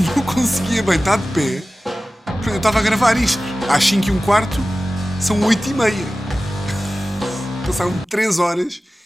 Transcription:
0.04 0.91 F#1 loud
0.04 0.93 F#2 medium
0.04 0.93 C#3 loud
0.04 0.93 F#3 loud
0.04 snare loud
0.04 open hi-hat medium
0.51 snare soft
0.51 open hi-hat medium
0.95 1.37 C1 medium
0.95 1.38 C2 loud
0.95 1.39 G2 medium
0.95 1.39 C3 loud
0.95 kick loud
0.95 open hi-hat medium
1.39 open hi-hat medium
1.85 snare medium
2.27 2.71 F1 medium
2.27 2.72 F2 medium
2.27 2.73 C3 medium
2.27 2.73 F3 medium
2.27 mid tom loud
2.50 floor tom medium
2.72 3.15 C1 medium
2.72 3.17 C2 loud
2.72 3.18 G2 loud
2.72 kick loud
2.72 crash loud
2.76 3.18 C3 loud
3.17 4.03 C2 loud
3.17 4.07 C3 medium
3.17 4.06 G3 medium
3.17 4.07 C4 medium
3.17 kick medium
3.17 open hi-hat medium
3.60 snare loud
3.60 open hi-hat medium
4.07 4.49 G1 loud
4.07 4.51 G2 loud
4.07 4.52 D3 loud
4.07 4.52 G3 loud
4.07 kick loud
4.07 open hi-hat medium
4.51 5.37 F#1 medium
4.51 5.41 F#2 loud
4.51 5.41 C#3 loud
4.51 5.41 F#3 loud
4.51 kick loud
4.51 open hi-hat medium
4.96 open hi-hat medium
5.41 6.27 C1 medium
5.41 6.29 C2 medium
5.41 6.29 G2 medium
5.41 6.30 C3 loud
5.41 snare loud
5.41 open hi-hat medium
5.86 open hi-hat medium
6.30 7.15 G1 medium
6.30 7.18 G2 loud
6.30 7.19 D3 loud
6.30 7.19 G3 loud
6.30 kick loud
6.30 open hi-hat medium
6.76 open hi-hat medium
7.20 7.61 C2 loud
7.20 7.63 C3 medium
7.20 7.63 G3 loud
7.20 7.63 C4 loud
7.20 snare loud
7.20 open hi-hat medium
7.64 8.04 C1 loud
7.64 8.04 C2 medium
7.64 8.04 G2 loud
7.64 8.04 C3 loud
7.64 kick loud
7.64 snare soft
7.64 open hi-hat medium

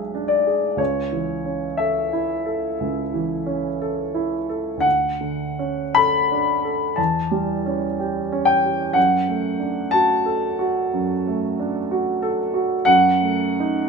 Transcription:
0.00 0.75 B1 soft
0.00 0.81 G#3 soft
0.00 0.15 D4 soft
0.00 0.33 G#4 soft
0.00 0.28 E5 soft
0.15 0.67 D4 soft
0.28 0.78 D5 medium
0.47 0.79 G#4 soft
0.77 2.75 C#2 soft
0.77 1.79 C#5 medium
1.12 1.66 E3 soft
1.45 1.99 C#4 soft
1.77 2.33 A4 soft
1.77 4.32 E5 medium
2.13 2.66 E4 soft
2.46 3.00 A4 soft
2.80 4.81 C#2 soft
3.14 3.68 E3 soft
3.46 4.01 C#4 soft
3.81 4.36 A4 soft
4.14 4.70 E4 soft
4.49 4.85 A4 soft
4.77 6.90 D2 soft
4.77 5.96 F#5 medium
5.21 5.83 D3 soft
5.59 6.18 C#4 soft
5.95 6.52 A4 soft
5.95 6.96 B5 medium
6.32 6.84 D4 soft
6.64 6.98 A4 soft
6.96 8.92 E2 soft
6.96 8.48 A5 soft
7.31 7.86 G3 soft
7.66 8.20 C#4 soft
7.99 8.52 G4 soft
8.32 8.83 C#4 soft
8.45 8.95 G5 medium
8.65 8.96 G4 soft
8.93 10.88 F#2 soft
8.93 9.92 F#5 medium
9.28 9.80 A3 soft
9.60 10.12 D4 soft
9.91 10.46 F#4 soft
9.91 12.37 A5 medium
10.25 10.79 A4 soft
10.59 11.13 F#4 soft
10.94 12.83 F#2 soft
11.27 11.78 A3 soft
11.59 12.10 D4 soft
11.91 12.41 F#4 soft
12.22 12.74 A4 soft
12.54 12.87 F#4 soft
12.85 13.88 F#2 soft
12.85 13.88 F#5 medium
13.21 13.81 A3 soft
13.60 13.88 D#4 soft

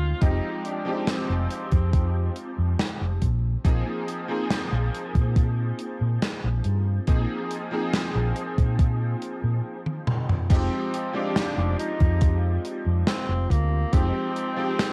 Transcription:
0.00 0.12 D2 medium
0.00 0.16 F3 medium
0.00 0.17 G#3 medium
0.00 0.17 C4 medium
0.00 0.17 D#4 medium
0.00 0.23 F4 loud
0.00 0.18 G5 loud
0.21 0.39 F1 loud
0.21 0.81 F3 medium
0.21 0.81 G#3 medium
0.21 0.81 C4 medium
0.21 0.64 D#4 loud
0.21 0.81 D#4 medium
0.21 0.82 G4 loud
0.21 kick loud
0.21 closed hi-hat medium
0.65 1.09 D4 medium
0.65 closed hi-hat medium
0.85 3.19 F3 medium
0.85 3.19 G#3 medium
0.85 3.19 C4 medium
0.85 3.20 D#4 medium
0.85 3.20 G4 loud
1.07 2.79 C4 medium
1.07 snare loud
1.07 closed hi-hat medium
1.30 1.46 F1 medium
1.50 closed hi-hat medium
1.72 2.28 F2 loud
1.72 kick loud
1.72 closed hi-hat medium
1.93 kick loud
1.93 closed hi-hat medium
2.36 closed hi-hat medium
2.58 2.74 F2 medium
2.79 snare loud
2.79 closed hi-hat medium
3.01 3.17 F1 medium
3.22 3.55 A#1 medium
3.22 kick medium
3.22 closed hi-hat medium
3.64 3.81 A#1 loud
3.64 4.24 F3 medium
3.64 4.24 A#3 medium
3.64 4.24 C4 medium
3.64 4.24 D#4 medium
3.64 4.25 G#4 loud
3.64 kick loud
3.64 closed hi-hat medium
4.08 closed hi-hat medium
4.28 7.02 F3 medium
4.28 7.02 A#3 medium
4.28 7.03 C4 medium
4.28 7.03 D#4 medium
4.28 7.03 G#4 loud
4.51 snare loud
4.51 closed hi-hat medium
4.72 4.88 A#1 medium
4.95 closed hi-hat medium
5.15 5.71 A#2 loud
5.15 kick loud
5.15 closed hi-hat soft
5.36 kick loud
5.36 closed hi-hat medium
5.79 closed hi-hat medium
6.01 6.17 A#2 medium
6.22 snare loud
6.22 closed hi-hat medium
6.44 6.60 A#1 medium
6.64 6.98 G2 medium
6.64 closed hi-hat medium
7.07 7.24 A#1 loud
7.07 7.67 F3 medium
7.07 7.67 A#3 medium
7.07 7.67 C4 medium
7.07 7.67 D#4 medium
7.07 7.67 G#4 loud
7.07 kick loud
7.07 closed hi-hat medium
7.51 closed hi-hat medium
7.71 9.64 F3 medium
7.71 9.64 A#3 medium
7.71 9.65 C4 medium
7.71 9.65 D#4 medium
7.71 9.65 G#4 loud
7.93 snare loud
7.93 closed hi-hat medium
8.15 8.31 A#1 medium
8.36 closed hi-hat medium
8.58 9.14 A#2 loud
8.58 kick loud
8.58 closed hi-hat medium
8.79 kick loud
8.79 closed hi-hat medium
9.22 closed hi-hat medium
9.44 9.60 A#2 medium
9.86 high tom soft
10.07 mid tom medium
10.29 mid tom medium
10.50 10.67 F1 loud
10.50 11.09 F3 medium
10.50 11.10 G#3 medium
10.50 11.10 C4 medium
10.50 11.17 C4 loud
10.50 11.10 D#4 medium
10.50 11.10 G4 loud
10.50 kick loud
10.50 closed hi-hat medium
10.50 crash loud
10.94 closed hi-hat medium
11.13 13.87 F3 loud
11.13 13.88 G#3 medium
11.13 13.88 C4 medium
11.13 11.79 D4 loud
11.13 13.89 F4 medium
11.13 13.89 G4 loud
11.36 snare loud
11.36 closed hi-hat medium
11.58 11.74 F1 medium
11.79 12.61 D#4 loud
11.79 closed hi-hat medium
12.00 12.57 F2 loud
12.00 kick loud
12.00 closed hi-hat medium
12.21 kick loud
12.21 closed hi-hat medium
12.65 closed hi-hat medium
12.87 13.03 F2 medium
13.07 13.52 C4 loud
13.07 snare loud
13.07 closed hi-hat medium
13.29 13.45 F1 medium
13.50 13.83 D2 medium
13.50 13.95 A#3 loud
13.50 kick medium
13.50 closed hi-hat medium
13.92 14.10 F1 loud
13.92 14.52 F3 medium
13.92 14.53 G#3 medium
13.92 14.92 C4 loud
13.92 14.53 C4 medium
13.92 14.53 D#4 medium
13.92 14.53 G4 loud
13.92 kick loud
13.92 closed hi-hat loud
14.36 closed hi-hat medium
14.56 14.92 F3 medium
14.56 14.92 G#3 medium
14.56 14.92 C4 medium
14.56 14.92 D#4 medium
14.56 14.92 G4 loud
14.79 snare loud
14.79 closed hi-hat loud

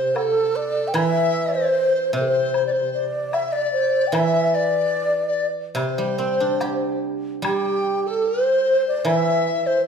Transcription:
0.00 0.94 C3 medium
0.00 0.17 C5 medium
0.00 0.19 C5 medium
0.15 0.57 A4 medium
0.15 0.96 A4 medium
0.15 high woodblock soft
0.15 low woodblock soft
0.56 0.89 D5 medium
0.88 0.96 G5 medium
0.94 3.32 E3 medium
0.94 1.55 E5 medium
0.94 1.57 E5 loud
0.94 high woodblock medium
1.54 2.14 C5 medium
1.54 2.15 C5 medium
2.13 4.13 C3 medium
2.13 2.23 C5 medium
2.13 2.90 C5 medium
2.21 2.29 A4 medium
2.27 2.66 C5 medium
2.54 high woodblock soft
2.66 2.74 D5 medium
2.72 3.05 C5 medium
2.94 3.35 D5 medium
3.32 3.53 E5 medium
3.32 3.54 E5 medium
3.32 high woodblock soft
3.32 low woodblock soft
3.52 4.15 D5 medium
3.52 3.72 D5 medium
3.73 4.09 C5 medium
4.07 4.15 G5 medium
4.12 6.59 E3 medium
4.12 4.56 E5 medium
4.12 4.48 E5 medium
4.12 high woodblock soft
4.48 4.57 E5 medium
4.54 5.27 D5 medium
4.54 5.49 D5 medium
5.28 5.47 D5 medium
5.75 8.25 C3 medium
5.75 6.98 C5 medium
5.75 6.99 C5 medium
5.75 high woodblock soft
5.98 7.41 G3 soft
6.18 7.85 C4 soft
6.40 8.06 D4 soft
6.60 8.26 G4 soft
6.60 high woodblock soft
6.60 low woodblock soft
7.42 9.85 G3 medium
7.42 8.09 G4 medium
7.42 8.01 G5 medium
7.42 high woodblock medium
8.06 8.27 A4 medium
8.06 8.30 A4 medium
8.26 9.06 C5 medium
8.26 8.87 C5 medium
8.88 9.06 D5 medium
9.05 9.87 E3 medium
9.05 9.68 E5 medium
9.05 high woodblock soft
9.67 9.85 C5 medium

